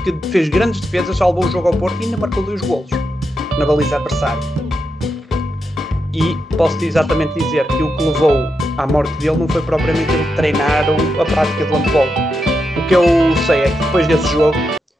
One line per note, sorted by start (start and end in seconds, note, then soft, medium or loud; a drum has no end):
0.00 0.31 D2 medium
0.23 0.39 B3 medium
0.23 closed hi-hat soft
0.52 1.02 G1 medium
0.52 0.69 B3 medium
0.52 kick medium
0.52 cross-stick medium
0.52 low agogo medium
0.82 closed hi-hat medium
0.82 high conga medium
0.97 1.15 D4 medium
0.97 cross-stick medium
0.97 low agogo medium
1.12 1.61 G1 loud
1.12 kick medium
1.42 1.59 B3 medium
1.42 cross-stick medium
1.42 closed hi-hat soft
1.42 high conga medium
1.42 low conga medium
1.42 low agogo medium
1.72 2.69 G2 medium
1.72 1.89 A3 medium
1.72 kick medium
1.87 cross-stick medium
1.87 low agogo medium
2.02 closed hi-hat medium
2.17 2.36 B3 medium
2.17 high conga medium
2.32 kick medium
2.32 cross-stick medium
2.32 low agogo medium
2.62 2.78 B3 medium
2.62 closed hi-hat soft
2.62 low conga medium
2.92 3.40 C2 loud
2.92 3.08 C4 medium
2.92 kick medium
2.92 cross-stick medium
2.92 low agogo medium
3.22 closed hi-hat soft
3.22 high conga medium
3.37 3.54 D4 medium
3.37 cross-stick medium
3.37 low agogo medium
3.51 4.00 C2 medium
3.51 3.81 D5 medium
3.51 kick medium
3.80 3.99 B2 medium
3.80 4.11 C5 medium
3.80 closed hi-hat soft
3.80 high conga medium
3.80 low conga medium
3.80 low agogo medium
4.11 5.08 D2 loud
4.11 4.68 D5 medium
4.11 muted nylon-string guitar stroke medium
4.11 kick medium
4.27 cross-stick medium
4.27 low agogo medium
4.42 closed hi-hat soft
4.56 4.73 B3 medium
4.56 high conga medium
4.71 kick medium
4.71 cross-stick medium
4.71 low agogo medium
5.01 5.18 B3 medium
5.01 closed hi-hat soft
5.01 low conga medium
5.31 5.80 G1 loud
5.31 5.48 B3 medium
5.31 kick medium
5.31 cross-stick medium
5.31 low agogo medium
5.61 closed hi-hat soft
5.77 5.93 D4 medium
5.77 cross-stick medium
5.77 low agogo medium
5.91 6.40 G1 loud
5.91 kick medium
6.20 6.38 B3 medium
6.20 cross-stick medium
6.20 closed hi-hat soft
6.20 high conga medium
6.20 low conga medium
6.20 low agogo medium
6.50 7.47 G2 loud
6.50 6.68 A3 loud
6.50 kick medium
6.65 cross-stick medium
6.65 low agogo medium
6.79 closed hi-hat medium
6.95 7.13 B3 medium
6.95 high conga medium
7.09 7.39 D5 medium
7.09 kick medium
7.09 cross-stick medium
7.09 low agogo medium
7.39 7.57 B3 medium
7.39 7.69 B4 medium
7.39 closed hi-hat medium
7.39 low conga medium
7.69 8.18 C2 loud
7.69 7.88 C4 medium
7.69 7.98 C5 medium
7.69 kick medium
7.69 cross-stick medium
7.69 low agogo medium
7.98 8.28 D5 medium
7.98 closed hi-hat medium
8.15 8.33 D4 medium
8.15 cross-stick medium
8.15 low agogo medium
8.29 8.78 C2 medium
8.29 8.47 E5 medium
8.29 kick medium
8.59 8.77 B3 medium
8.59 closed hi-hat medium
8.59 high conga medium
8.59 low conga medium
8.59 low agogo medium
8.89 9.14 D2 medium
8.89 9.05 A3 medium
8.89 kick medium
8.89 high conga medium
9.05 cross-stick medium
9.05 low agogo medium
9.19 9.46 C2 medium
9.19 closed hi-hat medium
9.34 9.50 B3 medium
9.34 high conga medium
9.49 9.76 B1 medium
9.49 kick medium
9.49 snare medium
9.49 high conga medium
9.49 low agogo medium
9.79 10.06 A1 medium
9.79 9.95 B3 medium
9.79 10.08 F#4 medium
9.79 10.08 A4 loud
9.79 kick medium
9.79 low conga medium
9.94 snare medium
10.08 10.57 G1 loud
10.08 10.24 B3 medium
10.08 10.21 G4 medium
10.08 10.65 G4 medium
10.08 10.64 B4 loud
10.08 kick loud
10.08 snare medium
10.08 low agogo medium
10.39 high conga medium
10.53 10.70 D4 medium
10.53 10.66 G4 medium
10.53 snare medium
10.53 low agogo medium
10.66 11.17 G1 loud
10.66 11.24 G4 medium
10.66 11.27 B4 medium
10.66 10.81 B4 medium
10.66 kick loud
10.66 snare medium
10.83 10.95 G5 medium
10.98 11.14 B3 medium
10.98 11.10 G4 medium
10.98 snare medium
10.98 high conga medium
10.98 low conga medium
10.98 low agogo medium
11.15 11.26 B4 medium
11.26 12.24 G2 loud
11.26 11.45 A3 loud
11.26 11.84 B4 medium
11.26 11.84 D5 medium
11.26 kick loud
11.26 snare medium
11.43 snare medium
11.43 low agogo medium
11.58 11.70 B4 medium
11.72 11.90 B3 medium
11.72 11.84 G5 medium
11.72 snare soft
11.72 high conga medium
11.84 12.00 G4 medium
11.84 12.44 B4 medium
11.84 12.42 E5 loud
11.84 kick loud
11.84 snare medium
11.84 low agogo medium
12.01 12.13 B4 medium
12.16 12.32 B3 medium
12.16 12.29 G5 medium
12.16 low conga medium
12.31 12.43 G4 medium
12.31 snare soft
12.42 13.02 D5 loud
12.42 snare medium
12.46 12.95 C2 loud
12.46 12.63 C4 loud
12.46 13.03 G4 loud
12.46 12.59 D5 loud
12.46 kick medium
12.46 low agogo medium
12.76 12.89 E4 medium
12.76 high conga medium
12.91 13.07 D4 medium
12.91 13.03 D5 medium
12.91 snare medium
12.91 low agogo medium
13.03 13.31 C5 loud
13.03 kick medium
13.03 snare medium
13.07 13.55 C2 loud
13.07 13.35 G4 medium
13.20 13.33 E4 medium
13.31 14.49 E5 loud
13.35 13.51 B3 medium
13.35 14.52 A4 medium
13.35 snare medium
13.35 high conga medium
13.35 low conga medium
13.35 low agogo medium
13.49 13.62 E5 medium
13.64 14.63 D2 loud
13.64 13.81 A3 loud
13.64 kick loud
13.64 snare medium
13.80 13.93 D5 medium
13.80 snare medium
13.80 low agogo medium
13.94 14.07 E5 medium
14.09 14.28 B3 medium
14.09 14.22 E4 medium
14.09 snare soft
14.09 high conga medium
14.24 14.37 D5 medium
14.24 kick loud
14.24 snare medium
14.24 low agogo medium
14.39 14.52 E5 medium
14.52 14.71 B3 medium
14.52 14.66 E4 medium
14.52 14.78 A4 loud
14.52 low conga medium
14.57 14.78 F#4 medium
14.69 14.78 D5 medium
14.69 snare soft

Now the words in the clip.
que fez grandes defesas, salvou o jogo ao Porto e ainda marcou dois golos na baliza adversária. E posso exatamente dizer que o que levou à morte dele não foi propriamente ele treinar ou a prática do handball. O que eu sei é que depois desse jogo,